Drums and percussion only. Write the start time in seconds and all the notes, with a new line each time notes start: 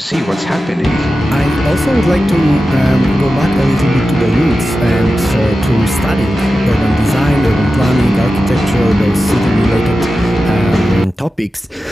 0.11 snare
0.30 snare
0.50 snare
0.84 kick, floor tom
1.03 floor tom
1.21 floor tom
1.40 kick, floor tom
1.58 kick, floor tom
1.76 floor tom
1.94 floor tom
2.13 kick, floor tom
2.32 floor tom
2.50 floor tom
2.68 floor tom
2.86 kick, floor tom
3.04 kick, floor tom
3.23 floor tom
3.41 floor tom
3.59 kick, floor tom
3.77 kick, floor tom
3.96 floor tom
4.15 floor tom
4.33 kick, floor tom
4.50 kick, floor tom
4.70 floor tom
4.88 floor tom
5.06 kick, floor tom
5.23 kick, floor tom
5.43 floor tom
5.61 floor tom
5.79 floor tom
5.97 kick, floor tom
6.16 floor tom
6.36 snare
6.53 floor tom
6.71 kick, floor tom
6.90 floor tom
7.08 snare, floor tom
7.26 kick, floor tom
7.45 kick, floor tom
7.64 floor tom
7.81 snare, floor tom
8.00 kick, floor tom
8.18 floor tom
8.37 floor tom
8.55 snare, floor tom
8.73 kick, floor tom
8.91 kick, floor tom
9.11 floor tom
9.28 snare, floor tom
9.46 kick, floor tom
9.64 kick, floor tom
9.84 floor tom
10.00 snare, floor tom
10.19 kick, floor tom
10.36 kick, floor tom
10.55 floor tom
10.72 snare, floor tom
10.91 kick, floor tom